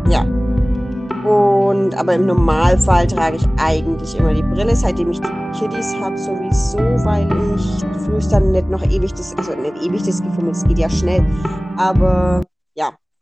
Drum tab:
HH |x-----x-x-x-x-----o-----x-----x-----x-----o-----|x-----x-----x-----x-----x-----x-----x-----x-----|x-----x-----x-----x-----x-----x-----x-----x-----|
SD |------------r-----------------------r-----------|------------r-----------------------r-----------|------------r-----------------------r-----------|
BD |o-----o--------------------o--o--o-----o--------|o-----o--------------------o--------------------|o-----o--------------------o-----o--------o-----|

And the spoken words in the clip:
Ja. Und aber im Normalfall trage ich eigentlich immer die Brille, seitdem ich die Kiddies habe, sowieso, weil ich frühst dann nicht noch ewig das, also nicht ewig das gefummelt, das geht ja schnell. Aber ja,